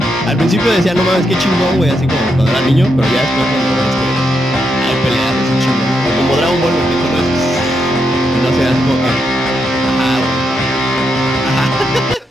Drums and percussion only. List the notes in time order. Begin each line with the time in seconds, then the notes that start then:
0.03 cajon bass
0.40 cajon slap
0.59 cajon bass
0.77 cajon bass
0.96 cajon bass
1.15 cajon slap
1.53 cajon bass
1.91 cajon slap
2.09 cajon bass
2.28 cajon bass
2.46 cajon bass
3.03 cajon bass
3.41 cajon slap
3.60 cajon bass
3.69 cajon bass
3.78 cajon bass
3.97 cajon bass
4.16 cajon slap
4.54 cajon bass
4.92 cajon slap
5.11 cajon bass
5.20 cajon bass
5.30 cajon bass
5.49 cajon bass
5.68 cajon slap
6.05 cajon bass
6.43 cajon slap
6.62 cajon bass
6.71 cajon bass
6.81 cajon bass
7.00 cajon bass
7.19 cajon slap
7.56 cajon bass
7.95 cajon slap
8.13 cajon bass
8.23 cajon bass
8.32 cajon bass
8.51 cajon bass
8.72 cajon slap
9.08 cajon bass
9.47 cajon slap
9.65 cajon bass
9.74 cajon bass
9.84 cajon bass
10.03 cajon bass
10.22 cajon slap
10.59 cajon bass
10.98 cajon slap
11.16 cajon bass
11.25 cajon bass
11.35 cajon bass
11.53 cajon bass
11.72 cajon slap
12.10 cajon bass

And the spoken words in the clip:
Al principio decía, no mames, qué chingón, güey, así como cuando era niño, pero ya después cuando ves que hay peleas así chingonas, güey, como Dragon Ball, güey, que solo es y no sé, así como que, ajá, güey. Ajá.